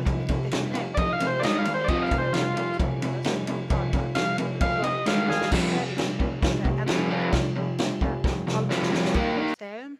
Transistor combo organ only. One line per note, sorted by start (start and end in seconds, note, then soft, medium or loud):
0.94 0.97 D5 medium
0.98 1.13 D#5 loud
1.13 1.27 F5 loud
1.27 1.42 C5 loud
1.40 1.42 D5 medium
1.44 1.58 D#5 loud
1.58 1.73 F5 loud
1.74 1.88 C5 medium
1.84 1.87 D5 medium
1.88 2.03 D#5 loud
2.03 2.18 F5 medium
2.18 2.33 C5 loud
2.33 2.77 F4 loud
4.15 4.37 F5 loud
4.61 4.83 F5 loud
4.84 5.06 D#5 loud
5.08 5.29 F5 medium
5.29 5.50 G#4 medium
5.29 5.51 F5 loud